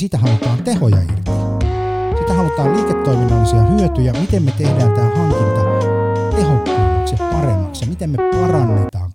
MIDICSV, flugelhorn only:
0, 0, Header, 1, 2, 480
1, 0, Start_track
1, 0, Tempo, 504626
1, 1203, Time_signature, 4, 2, 24, 8
1, 8457, End_track
2, 0, Start_track
2, 0, Title_t, "Flugelhorn"
2, 0, Program_c, 0, 56
2, 1548, Note_on_c, 0, 66, 82
2, 2029, Note_on_c, 0, 70, 101
2, 2043, Note_off_c, 0, 66, 0
2, 2502, Note_off_c, 0, 70, 0
2, 2517, Note_on_c, 0, 68, 94
2, 2999, Note_on_c, 0, 66, 80
2, 3013, Note_off_c, 0, 68, 0
2, 3136, Note_off_c, 0, 66, 0
2, 3142, Note_on_c, 0, 65, 73
2, 3907, Note_off_c, 0, 65, 0
2, 4591, Note_on_c, 0, 68, 87
2, 5067, Note_on_c, 0, 72, 93
2, 5082, Note_off_c, 0, 68, 0
2, 5541, Note_on_c, 0, 70, 92
2, 5555, Note_off_c, 0, 72, 0
2, 6009, Note_off_c, 0, 70, 0
2, 6015, Note_on_c, 0, 68, 83
2, 6318, Note_off_c, 0, 68, 0
2, 6348, Note_on_c, 0, 66, 90
2, 6789, Note_off_c, 0, 66, 0
2, 6842, Note_on_c, 0, 65, 73
2, 7420, Note_off_c, 0, 65, 0
2, 7780, Note_on_c, 0, 66, 102
2, 8368, Note_off_c, 0, 66, 0
2, 8457, End_track
0, 0, End_of_file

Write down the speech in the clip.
sitä halutaan tehoja irti. Sitä halutaan liiketoiminnallisia hyötyjä, miten me tehdään tämä hankinta tehokkaammaksi ja paremmaksi ja miten me parannetaan